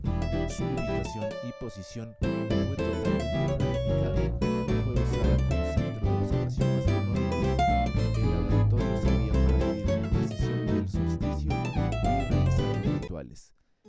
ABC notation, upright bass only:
X:1
M:4/4
L:1/8
Q:"Swing" 1/4=220
K:Em
V:1 name="Upright bass" clef=bass
E,,,4 B,,,4 | z8 | A,,2 F,,2 E,,2 D,,2 | ^C,,2 B,,,2 F,,,2 ^A,,,2 |
B,,,2 A,,,2 B,,,2 C,,2 | D,,2 A,,2 G,,2 B,,2 | C,2 G,,2 E,,2 C,,2 | B,,,2 A,,,2 E,,,2 ^G,,,2 |
A,,,2 B,,,2 C,,2 E,,2 | F,,2 A,,2 B,,2 F,,2 | E,,2 D,,2 B,,,2 A,,,2 | G,,,2 =F,,,2 A,,,2 B,,, z |]